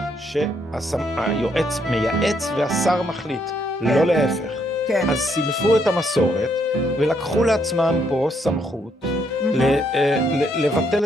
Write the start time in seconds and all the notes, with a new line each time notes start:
0.11 D2
0.39 E2 B2 E3 G#3 B3 E4
0.97 E4 E5
1.25 B1 B2 E3 G#3 B3 E4
1.54 D4 D5
1.83 E4 E5
2.11 E2 B2 E3 G#3 B3 E4
2.41 D4 D5
2.69 A1 G3 A3 C4 E4 E5 G5 A5
3.29 G4
3.84 A1 G3 A3 C4 A4 E5 G5 A5
4.14 A1 G3 A3 C4 E5 G5 A5
4.44 C5
5.01 C2 C3 E3 G3 C4 E4 D5
5.30 E5
5.59 G1 C3 E3 G3 C4 E4
5.88 D5
6.16 F2 C3 F3 A3 C4 F4 C5
6.74 C2 C3 F3 A3 C4 F4
7.02 D2 B4
7.31 E2 C3 E3 G3 C4 E4 C5
7.88 E2 C3 E3 G3 C4 E4
8.45 F2 F3 G3 C4 F4
9.02 C2 F3 G3 C4 F4 B4
9.31 C5
9.59 C2 C3 E3 A#3 C4 E4 G5
10.15 G1 C3 E3 A#3 C4 E4 F5
10.44 E5
10.72 F2 F3 G3 C4 G4 F5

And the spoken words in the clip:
שהיועץ מייעץ והשר מחליט, כן. לא להפך. כן. אז סילפו את המסורת, ולקחו לעצמם פה סמכות mm-hmm. לבטל